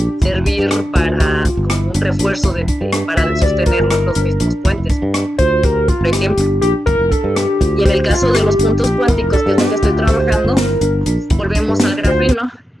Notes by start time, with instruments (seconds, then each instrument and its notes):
Already playing: tine electric piano D4
0.22 fretless electric bass G1, tine electric piano E4, kick, closed hi-hat
0.34 fretless electric bass F1
0.46 tine electric piano D4, kick, closed hi-hat
0.59 fretless electric bass G2
0.71 tine electric piano D4, cross-stick, closed hi-hat
0.96 fretless electric bass D2, tine electric piano F4, kick, closed hi-hat
1.20 tine electric piano G4, kick, closed hi-hat
1.45 tine electric piano F4, kick, closed hi-hat
1.57 fretless electric bass G1
1.70 tine electric piano E4, cross-stick, closed hi-hat
1.94 fretless electric bass G1, tine electric piano D4, closed hi-hat
2.19 fretless electric bass A#1, tine electric piano D4, closed hi-hat
2.44 fretless electric bass G1, tine electric piano E4, kick, closed hi-hat
2.56 fretless electric bass F1
2.68 tine electric piano D4, kick, closed hi-hat
2.81 fretless electric bass G2
2.93 tine electric piano D4, cross-stick, closed hi-hat
3.17 fretless electric bass D2, tine electric piano F4, analog synth lead E5, kick, closed hi-hat
3.42 tine electric piano G4, analog synth lead D5, kick, closed hi-hat
3.66 tine electric piano F4, analog synth lead A#4, kick, closed hi-hat
3.80 fretless electric bass G1
3.90 tine electric piano E4, analog synth lead A#4, cross-stick, closed hi-hat
4.15 fretless electric bass G1, tine electric piano D4, closed hi-hat
4.40 fretless electric bass A#1, tine electric piano D4, closed hi-hat
4.65 fretless electric bass G1, tine electric piano E4, kick, closed hi-hat
4.78 fretless electric bass F1
4.89 tine electric piano D4, kick, closed hi-hat
5.02 fretless electric bass G2
5.14 tine electric piano D4, cross-stick, closed hi-hat
5.38 fretless electric bass D2, tine electric piano F4, analog synth lead C5, kick, closed hi-hat
5.63 tine electric piano G4, analog synth lead A#4, kick, closed hi-hat
5.88 analog synth lead F4, tine electric piano F4, kick, closed hi-hat
6.01 fretless electric bass G1
6.12 tine electric piano E4, analog synth lead G4, cross-stick, closed hi-hat
6.37 fretless electric bass G1, tine electric piano D4, closed hi-hat
6.61 fretless electric bass A#1, tine electric piano D4, analog synth lead G4, closed hi-hat
6.86 fretless electric bass G1, tine electric piano E4, analog synth lead A#4, kick, closed hi-hat
6.99 fretless electric bass F1
7.11 tine electric piano D4, analog synth lead A4, kick, closed hi-hat
7.24 fretless electric bass G2
7.35 tine electric piano D4, analog synth lead G4, cross-stick, closed hi-hat
7.61 fretless electric bass D2, tine electric piano F4, kick, closed hi-hat
7.85 tine electric piano G4, analog synth lead C5, kick, closed hi-hat
8.09 analog synth lead F4, tine electric piano F4, kick, closed hi-hat
8.22 fretless electric bass G1
8.34 tine electric piano E4, analog synth lead G4, cross-stick, closed hi-hat
8.59 fretless electric bass G1, tine electric piano D4, closed hi-hat
8.84 fretless electric bass A#1, tine electric piano D4, analog synth lead G4, closed hi-hat
9.08 fretless electric bass G1, tine electric piano E4, analog synth lead A#4, kick, closed hi-hat
9.22 fretless electric bass F1
9.33 tine electric piano D4, analog synth lead A4, kick, closed hi-hat
9.46 fretless electric bass G2
9.58 tine electric piano D4, analog synth lead G4, snare, closed hi-hat
9.83 fretless electric bass D2, tine electric piano F4, kick, closed hi-hat
10.07 tine electric piano G4, analog synth lead C5, kick, snare, closed hi-hat
10.32 tine electric piano F4, kick, closed hi-hat
10.44 fretless electric bass G1
10.57 tine electric piano E4, analog synth lead A#4, snare, closed hi-hat
10.81 fretless electric bass G1, tine electric piano D4, closed hi-hat
11.06 fretless electric bass A#1, tine electric piano D4, closed hi-hat
11.30 fretless electric bass G1, tine electric piano E4, kick, closed hi-hat
11.43 fretless electric bass F1
11.55 tine electric piano D4, kick, closed hi-hat
11.68 fretless electric bass G2
11.80 tine electric piano D4, snare, closed hi-hat
12.04 fretless electric bass D2, tine electric piano F4, analog synth lead C5, kick, closed hi-hat
12.29 tine electric piano G4, analog synth lead A#4, kick, snare, closed hi-hat